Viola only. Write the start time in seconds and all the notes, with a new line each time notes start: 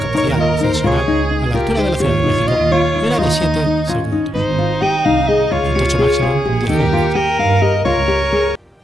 Already playing: A#4
0.87 G#4
1.55 G4
2.00 F4
3.18 D#4
3.88 C#4
4.35 D#4
5.50 F4
6.22 G#4
6.69 G4
7.16 A#4
7.86 A#4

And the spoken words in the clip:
capacidad ascensional a la altura de la Ciudad de México era de 7 segundos. Su techo máximo 10.000 metros.